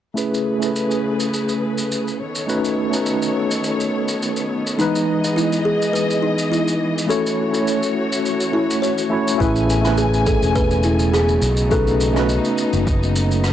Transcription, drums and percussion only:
0.17 shaker medium
0.34 shaker soft
0.62 shaker medium
0.76 shaker medium
0.91 shaker soft
1.20 shaker medium
1.34 shaker medium
1.49 shaker soft
1.78 shaker medium
1.92 shaker medium
2.08 shaker soft
2.35 shaker medium
2.49 shaker medium
2.65 shaker soft
2.93 shaker medium
3.06 shaker medium
3.22 shaker soft
3.51 shaker medium
3.64 shaker medium
3.80 shaker soft
4.08 shaker medium
4.22 shaker medium
4.36 shaker soft
4.67 shaker medium
4.79 shaker medium
4.95 shaker soft
5.24 shaker medium
5.38 shaker medium
5.52 shaker medium
5.82 shaker medium
5.95 shaker medium
6.10 shaker soft
6.38 shaker medium
6.53 shaker medium
6.68 shaker soft
6.98 shaker medium
7.10 shaker medium
7.26 shaker soft
7.54 shaker medium
7.67 shaker medium
7.83 shaker soft
8.12 shaker medium
8.26 shaker medium
8.40 shaker medium
8.71 shaker medium
8.83 shaker medium
8.98 shaker soft
9.28 shaker medium
9.40 kick loud
9.40 shaker medium
9.56 shaker soft
9.70 shaker medium
9.85 cross-stick medium
9.85 shaker soft
9.97 shaker medium
10.14 shaker soft
10.27 kick loud
10.27 shaker medium
10.43 shaker soft
10.56 kick loud
10.56 shaker medium
10.71 shaker soft
10.83 shaker medium
10.99 shaker soft
11.14 cross-stick medium
11.14 shaker medium
11.29 shaker soft
11.42 shaker medium
11.57 shaker soft
11.71 kick loud
11.71 shaker medium
11.87 shaker soft
12.01 shaker medium
12.16 cross-stick medium
12.16 shaker soft
12.29 shaker medium
12.45 shaker soft
12.58 shaker medium
12.73 shaker soft
12.87 kick loud
12.87 shaker medium
13.03 shaker soft
13.16 shaker medium
13.31 shaker soft
13.44 cross-stick medium
13.44 shaker medium

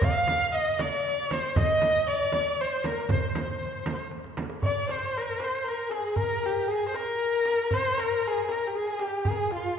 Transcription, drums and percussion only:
0.02 frame drum medium
0.02 tombak dum medium
0.27 tombak tek medium
0.27 frame drum medium
0.79 tombak tek medium
0.79 frame drum medium
1.31 tombak tek medium
1.31 frame drum medium
1.56 frame drum loud
1.56 tombak dum medium
1.82 tombak tek medium
1.82 frame drum medium
2.32 tombak tek medium
2.32 frame drum medium
2.84 tombak tek medium
2.84 frame drum medium
3.09 frame drum medium
3.09 tombak dum medium
3.35 tombak tek medium
3.35 frame drum medium
3.61 tombak ka soft
3.86 tombak tek medium
3.86 frame drum medium
4.11 tombak tek medium
4.24 tombak ka medium
4.37 tombak tek medium
4.37 frame drum medium
4.50 tombak ka medium
4.63 tombak dum medium
4.89 tombak tek medium
5.40 tombak tek medium
5.66 tombak ka soft
5.91 tombak tek medium
6.16 tombak dum medium
6.43 tombak tek medium
6.94 tombak tek medium
7.20 tombak ka soft
7.45 tombak tek medium
7.71 tombak dum medium
7.98 tombak tek medium
8.49 tombak tek medium
8.74 tombak ka soft
8.99 tombak tek medium
9.25 tombak dum medium
9.51 tombak tek medium

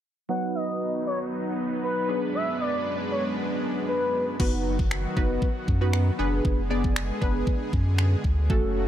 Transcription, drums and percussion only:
4.40 kick loud
4.40 crash medium
4.79 kick medium
4.91 finger snap loud
5.17 kick medium
5.42 kick medium
5.68 kick medium
5.93 finger snap loud
6.45 kick loud
6.84 kick medium
6.96 finger snap loud
7.22 kick medium
7.47 kick medium
7.73 kick medium
7.98 finger snap loud
8.24 kick medium
8.50 kick loud

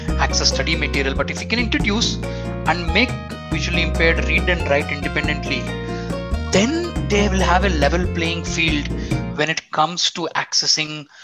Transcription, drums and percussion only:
0.08 high bongo medium
0.08 low bongo medium
0.08 high conga loud
0.08 maracas medium
0.29 high conga medium
0.29 claves medium
0.29 maracas soft
0.51 high bongo medium
0.51 maracas medium
0.72 high bongo soft
0.72 high conga soft
0.72 maracas soft
0.94 high bongo medium
0.94 high conga loud
0.94 claves medium
0.94 maracas medium
1.16 high bongo soft
1.16 high conga soft
1.16 maracas soft
1.37 high bongo medium
1.37 high conga soft
1.37 maracas medium
1.58 high bongo soft
1.58 high conga soft
1.58 claves medium
1.58 maracas soft
1.80 high bongo medium
1.80 low bongo medium
1.80 high conga medium
1.80 maracas medium
2.01 high conga medium
2.01 maracas soft
2.23 high bongo medium
2.23 high conga soft
2.23 claves medium
2.23 maracas medium
2.44 high bongo soft
2.44 high conga soft
2.44 maracas soft
2.66 high bongo medium
2.66 high conga loud
2.66 maracas medium
2.87 high bongo soft
2.87 high conga soft
2.87 maracas soft
3.09 high bongo medium
3.09 high conga soft
3.09 low conga medium
3.09 claves medium
3.09 maracas medium
3.30 high bongo soft
3.30 high conga soft
3.30 maracas soft
3.52 high bongo medium
3.52 low bongo medium
3.52 high conga medium
3.52 maracas medium
3.73 high conga medium
3.73 claves medium
3.73 maracas soft
3.95 high bongo medium
3.95 high conga soft
3.95 maracas medium
4.16 high bongo soft
4.16 high conga soft
4.16 maracas soft
4.37 high bongo medium
4.37 high conga loud
4.37 claves medium
4.37 maracas medium
4.59 high bongo soft
4.59 high conga soft
4.59 maracas soft
4.80 high bongo medium
4.80 high conga soft
4.80 maracas medium
5.02 high bongo soft
5.02 high conga soft
5.02 claves medium
5.02 maracas soft
5.24 high bongo medium
5.24 low bongo medium
5.24 high conga medium
5.24 maracas medium
5.46 high conga medium
5.46 maracas soft
5.67 high bongo medium
5.67 claves medium
5.67 maracas medium
5.88 high bongo soft
5.88 high conga soft
5.88 maracas soft
6.10 high bongo medium
6.10 high conga loud
6.10 maracas medium
6.31 high bongo soft
6.31 high conga soft
6.31 maracas soft
6.53 high bongo medium
6.53 high conga soft
6.53 low conga medium
6.53 claves medium
6.53 maracas medium
6.74 high bongo soft
6.74 high conga soft
6.74 maracas soft
6.96 high bongo medium
6.96 low bongo medium
6.96 high conga loud
6.96 maracas medium
7.17 high conga medium
7.17 claves medium
7.17 maracas soft
7.39 high bongo medium
7.39 high conga soft
7.39 maracas medium
7.60 high bongo soft
7.60 high conga soft
7.60 maracas soft
7.82 high bongo medium
7.82 high conga loud
7.82 claves medium
7.82 maracas medium
8.03 high bongo soft
8.03 high conga soft
8.03 maracas soft
8.25 high bongo medium
8.25 high conga soft
8.25 maracas medium
8.47 high bongo soft
8.47 high conga soft
8.47 claves medium
8.47 maracas soft
8.68 high bongo medium
8.68 low bongo medium
8.68 high conga medium
8.68 maracas medium
8.90 high conga medium
8.90 maracas soft
9.11 low bongo loud
9.11 low conga loud
9.11 claves loud
9.11 maracas medium

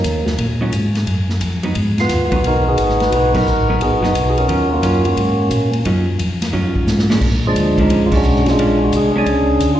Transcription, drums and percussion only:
0.04 kick soft
0.04 hi-hat pedal medium
0.04 ride medium
0.27 snare medium
0.38 kick soft
0.38 ride medium
0.72 kick soft
0.72 hi-hat pedal medium
0.72 ride medium
0.95 snare soft
0.95 ride soft
1.07 kick soft
1.07 ride medium
1.29 snare soft
1.41 kick soft
1.41 hi-hat pedal medium
1.41 ride medium
1.63 ride soft
1.75 kick soft
1.75 ride medium
1.98 snare soft
1.98 ride soft
2.09 kick soft
2.09 snare soft
2.09 hi-hat pedal medium
2.09 ride medium
2.32 kick medium
2.32 ride medium
2.44 kick soft
2.44 ride medium
2.78 kick soft
2.78 hi-hat pedal medium
2.78 ride medium
2.89 snare soft
3.00 snare soft
3.00 ride soft
3.12 kick soft
3.12 ride medium
3.35 kick medium
3.35 crash medium
3.47 hi-hat pedal medium
3.81 kick soft
3.81 ride medium
4.03 snare soft
4.15 kick soft
4.15 hi-hat pedal medium
4.15 ride medium
4.37 ride soft
4.49 kick soft
4.49 ride medium
4.83 kick soft
4.83 hi-hat pedal medium
4.83 ride medium
5.05 ride medium
5.17 kick soft
5.17 ride medium
5.51 kick soft
5.51 hi-hat pedal medium
5.51 ride medium
5.73 ride soft
5.85 kick soft
5.85 ride medium
6.19 kick soft
6.19 hi-hat pedal medium
6.19 ride medium
6.42 snare medium
6.42 ride medium
6.54 kick soft
6.76 kick medium
6.87 snare medium
6.87 hi-hat pedal medium
6.99 snare medium
7.10 snare medium
7.21 kick medium
7.21 crash medium
7.56 kick soft
7.56 hi-hat pedal medium
7.56 ride medium
7.78 kick medium
7.78 ride medium
7.90 kick soft
7.90 ride medium
8.12 kick medium
8.12 crash medium
8.24 hi-hat pedal medium
8.36 snare soft
8.46 snare soft
8.46 ride soft
8.58 kick soft
8.58 ride medium
8.92 kick soft
8.92 hi-hat pedal medium
8.92 ride medium
9.26 kick soft
9.26 ride medium
9.60 kick soft
9.60 hi-hat pedal medium
9.60 ride medium

